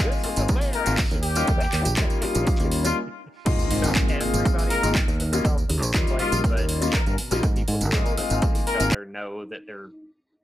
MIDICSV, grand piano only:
0, 0, Header, 1, 2, 480
1, 0, Start_track
1, 0, Key_signature, -4, "major"
1, 0, Tempo, 495868
1, 1432, Time_signature, 4, 2, 24, 8
1, 8660, End_track
2, 0, Start_track
2, 0, Title_t, "Grand piano"
2, 0, Program_c, 0, 0
2, 0, Note_on_c, 0, 56, 100
2, 0, Note_on_c, 0, 58, 88
2, 0, Note_on_c, 0, 60, 94
2, 0, Note_on_c, 0, 63, 92
2, 0, Note_on_c, 0, 65, 109
2, 188, Note_off_c, 0, 56, 0
2, 189, Note_off_c, 0, 58, 0
2, 190, Note_off_c, 0, 60, 0
2, 191, Note_off_c, 0, 63, 0
2, 191, Note_off_c, 0, 65, 0
2, 226, Note_on_c, 0, 56, 90
2, 228, Note_on_c, 0, 58, 81
2, 230, Note_on_c, 0, 60, 82
2, 232, Note_on_c, 0, 63, 79
2, 235, Note_on_c, 0, 65, 92
2, 441, Note_off_c, 0, 56, 0
2, 442, Note_off_c, 0, 58, 0
2, 444, Note_off_c, 0, 60, 0
2, 445, Note_off_c, 0, 63, 0
2, 446, Note_off_c, 0, 65, 0
2, 469, Note_on_c, 0, 56, 85
2, 470, Note_on_c, 0, 58, 77
2, 472, Note_on_c, 0, 60, 78
2, 474, Note_on_c, 0, 63, 78
2, 475, Note_on_c, 0, 65, 92
2, 805, Note_off_c, 0, 56, 0
2, 806, Note_off_c, 0, 58, 0
2, 807, Note_off_c, 0, 60, 0
2, 808, Note_off_c, 0, 63, 0
2, 808, Note_off_c, 0, 65, 0
2, 830, Note_on_c, 0, 56, 84
2, 833, Note_on_c, 0, 58, 77
2, 834, Note_on_c, 0, 60, 78
2, 837, Note_on_c, 0, 63, 82
2, 840, Note_on_c, 0, 65, 95
2, 952, Note_off_c, 0, 56, 0
2, 954, Note_off_c, 0, 58, 0
2, 954, Note_off_c, 0, 60, 0
2, 956, Note_off_c, 0, 63, 0
2, 957, Note_off_c, 0, 65, 0
2, 1312, Note_on_c, 0, 55, 94
2, 1314, Note_on_c, 0, 58, 86
2, 1317, Note_on_c, 0, 61, 90
2, 1317, Note_on_c, 0, 63, 88
2, 1320, Note_on_c, 0, 65, 106
2, 1433, Note_off_c, 0, 55, 0
2, 1434, Note_off_c, 0, 58, 0
2, 1435, Note_off_c, 0, 61, 0
2, 1436, Note_off_c, 0, 63, 0
2, 1437, Note_off_c, 0, 65, 0
2, 1906, Note_on_c, 0, 55, 95
2, 1908, Note_on_c, 0, 58, 92
2, 1909, Note_on_c, 0, 61, 90
2, 1910, Note_on_c, 0, 63, 90
2, 1913, Note_on_c, 0, 65, 109
2, 2107, Note_off_c, 0, 55, 0
2, 2109, Note_off_c, 0, 58, 0
2, 2109, Note_off_c, 0, 61, 0
2, 2110, Note_off_c, 0, 63, 0
2, 2111, Note_off_c, 0, 65, 0
2, 2148, Note_on_c, 0, 55, 90
2, 2149, Note_on_c, 0, 58, 82
2, 2151, Note_on_c, 0, 61, 80
2, 2152, Note_on_c, 0, 63, 82
2, 2155, Note_on_c, 0, 65, 98
2, 2362, Note_off_c, 0, 55, 0
2, 2363, Note_off_c, 0, 58, 0
2, 2364, Note_off_c, 0, 61, 0
2, 2365, Note_off_c, 0, 63, 0
2, 2366, Note_off_c, 0, 65, 0
2, 2385, Note_on_c, 0, 55, 85
2, 2388, Note_on_c, 0, 61, 81
2, 2389, Note_on_c, 0, 58, 78
2, 2391, Note_on_c, 0, 63, 80
2, 2393, Note_on_c, 0, 65, 93
2, 2723, Note_off_c, 0, 55, 0
2, 2725, Note_off_c, 0, 58, 0
2, 2725, Note_off_c, 0, 61, 0
2, 2726, Note_off_c, 0, 63, 0
2, 2727, Note_off_c, 0, 65, 0
2, 2750, Note_on_c, 0, 55, 90
2, 2752, Note_on_c, 0, 58, 81
2, 2753, Note_on_c, 0, 61, 84
2, 2755, Note_on_c, 0, 63, 80
2, 2759, Note_on_c, 0, 65, 95
2, 2869, Note_off_c, 0, 55, 0
2, 2870, Note_off_c, 0, 58, 0
2, 2870, Note_off_c, 0, 61, 0
2, 2871, Note_off_c, 0, 63, 0
2, 2873, Note_off_c, 0, 65, 0
2, 3341, Note_on_c, 0, 56, 98
2, 3344, Note_on_c, 0, 58, 91
2, 3344, Note_on_c, 0, 60, 94
2, 3347, Note_on_c, 0, 63, 89
2, 3349, Note_on_c, 0, 65, 110
2, 3780, Note_off_c, 0, 56, 0
2, 3782, Note_off_c, 0, 58, 0
2, 3782, Note_off_c, 0, 60, 0
2, 3784, Note_off_c, 0, 63, 0
2, 3784, Note_off_c, 0, 65, 0
2, 3823, Note_on_c, 0, 56, 98
2, 3825, Note_on_c, 0, 58, 85
2, 3827, Note_on_c, 0, 60, 92
2, 3828, Note_on_c, 0, 63, 89
2, 3831, Note_on_c, 0, 65, 107
2, 4026, Note_off_c, 0, 56, 0
2, 4027, Note_off_c, 0, 58, 0
2, 4028, Note_off_c, 0, 60, 0
2, 4029, Note_off_c, 0, 63, 0
2, 4030, Note_off_c, 0, 65, 0
2, 4063, Note_on_c, 0, 56, 87
2, 4066, Note_on_c, 0, 58, 79
2, 4068, Note_on_c, 0, 60, 77
2, 4069, Note_on_c, 0, 63, 80
2, 4071, Note_on_c, 0, 65, 102
2, 4280, Note_off_c, 0, 56, 0
2, 4281, Note_off_c, 0, 58, 0
2, 4282, Note_off_c, 0, 60, 0
2, 4283, Note_off_c, 0, 63, 0
2, 4284, Note_off_c, 0, 65, 0
2, 4303, Note_on_c, 0, 56, 86
2, 4305, Note_on_c, 0, 58, 77
2, 4308, Note_on_c, 0, 60, 82
2, 4309, Note_on_c, 0, 63, 80
2, 4311, Note_on_c, 0, 65, 96
2, 4642, Note_off_c, 0, 56, 0
2, 4643, Note_off_c, 0, 58, 0
2, 4645, Note_off_c, 0, 60, 0
2, 4645, Note_off_c, 0, 63, 0
2, 4646, Note_off_c, 0, 65, 0
2, 4671, Note_on_c, 0, 56, 87
2, 4671, Note_on_c, 0, 58, 78
2, 4674, Note_on_c, 0, 60, 83
2, 4675, Note_on_c, 0, 63, 81
2, 4677, Note_on_c, 0, 65, 94
2, 4792, Note_off_c, 0, 56, 0
2, 4792, Note_off_c, 0, 58, 0
2, 4794, Note_off_c, 0, 60, 0
2, 4795, Note_off_c, 0, 63, 0
2, 4795, Note_off_c, 0, 65, 0
2, 5153, Note_on_c, 0, 55, 100
2, 5153, Note_on_c, 0, 58, 91
2, 5156, Note_on_c, 0, 61, 90
2, 5158, Note_on_c, 0, 63, 87
2, 5160, Note_on_c, 0, 65, 106
2, 5273, Note_off_c, 0, 55, 0
2, 5273, Note_off_c, 0, 58, 0
2, 5275, Note_off_c, 0, 61, 0
2, 5276, Note_off_c, 0, 63, 0
2, 5277, Note_off_c, 0, 65, 0
2, 5746, Note_on_c, 0, 55, 98
2, 5748, Note_on_c, 0, 58, 94
2, 5751, Note_on_c, 0, 61, 90
2, 5752, Note_on_c, 0, 63, 94
2, 5753, Note_on_c, 0, 65, 114
2, 5948, Note_off_c, 0, 55, 0
2, 5949, Note_off_c, 0, 58, 0
2, 5950, Note_off_c, 0, 61, 0
2, 5950, Note_off_c, 0, 63, 0
2, 5951, Note_off_c, 0, 65, 0
2, 5989, Note_on_c, 0, 55, 90
2, 5991, Note_on_c, 0, 58, 84
2, 5993, Note_on_c, 0, 61, 82
2, 5996, Note_on_c, 0, 63, 86
2, 5998, Note_on_c, 0, 65, 98
2, 6203, Note_off_c, 0, 55, 0
2, 6204, Note_off_c, 0, 58, 0
2, 6205, Note_off_c, 0, 61, 0
2, 6206, Note_off_c, 0, 63, 0
2, 6207, Note_off_c, 0, 65, 0
2, 6228, Note_on_c, 0, 55, 90
2, 6231, Note_on_c, 0, 58, 84
2, 6233, Note_on_c, 0, 61, 78
2, 6236, Note_on_c, 0, 63, 76
2, 6237, Note_on_c, 0, 65, 93
2, 6565, Note_off_c, 0, 55, 0
2, 6567, Note_off_c, 0, 58, 0
2, 6567, Note_off_c, 0, 61, 0
2, 6569, Note_off_c, 0, 63, 0
2, 6569, Note_off_c, 0, 65, 0
2, 6592, Note_on_c, 0, 55, 91
2, 6595, Note_on_c, 0, 58, 83
2, 6597, Note_on_c, 0, 61, 82
2, 6598, Note_on_c, 0, 63, 80
2, 6601, Note_on_c, 0, 65, 96
2, 6713, Note_off_c, 0, 55, 0
2, 6714, Note_off_c, 0, 58, 0
2, 6715, Note_off_c, 0, 61, 0
2, 6716, Note_off_c, 0, 63, 0
2, 6717, Note_off_c, 0, 65, 0
2, 7076, Note_on_c, 0, 55, 96
2, 7078, Note_on_c, 0, 58, 90
2, 7079, Note_on_c, 0, 61, 85
2, 7082, Note_on_c, 0, 63, 86
2, 7084, Note_on_c, 0, 65, 104
2, 7178, Note_off_c, 0, 55, 0
2, 7179, Note_off_c, 0, 58, 0
2, 7179, Note_off_c, 0, 61, 0
2, 7181, Note_off_c, 0, 63, 0
2, 7182, Note_off_c, 0, 65, 0
2, 7669, Note_on_c, 0, 56, 100
2, 7672, Note_on_c, 0, 58, 91
2, 7674, Note_on_c, 0, 60, 88
2, 7675, Note_on_c, 0, 63, 94
2, 7678, Note_on_c, 0, 65, 110
2, 7869, Note_off_c, 0, 56, 0
2, 7871, Note_off_c, 0, 58, 0
2, 7871, Note_off_c, 0, 60, 0
2, 7872, Note_off_c, 0, 63, 0
2, 7874, Note_off_c, 0, 65, 0
2, 7909, Note_on_c, 0, 56, 86
2, 7910, Note_on_c, 0, 58, 79
2, 7913, Note_on_c, 0, 60, 79
2, 7914, Note_on_c, 0, 63, 85
2, 7916, Note_on_c, 0, 65, 96
2, 8123, Note_off_c, 0, 56, 0
2, 8123, Note_off_c, 0, 58, 0
2, 8125, Note_off_c, 0, 60, 0
2, 8125, Note_off_c, 0, 63, 0
2, 8126, Note_off_c, 0, 65, 0
2, 8150, Note_on_c, 0, 58, 83
2, 8486, Note_off_c, 0, 58, 0
2, 8511, Note_on_c, 0, 56, 91
2, 8513, Note_on_c, 0, 58, 81
2, 8515, Note_on_c, 0, 60, 83
2, 8518, Note_on_c, 0, 63, 79
2, 8519, Note_on_c, 0, 65, 98
2, 8632, Note_off_c, 0, 56, 0
2, 8633, Note_off_c, 0, 58, 0
2, 8634, Note_off_c, 0, 60, 0
2, 8636, Note_off_c, 0, 63, 0
2, 8637, Note_off_c, 0, 65, 0
2, 8660, End_track
0, 0, End_of_file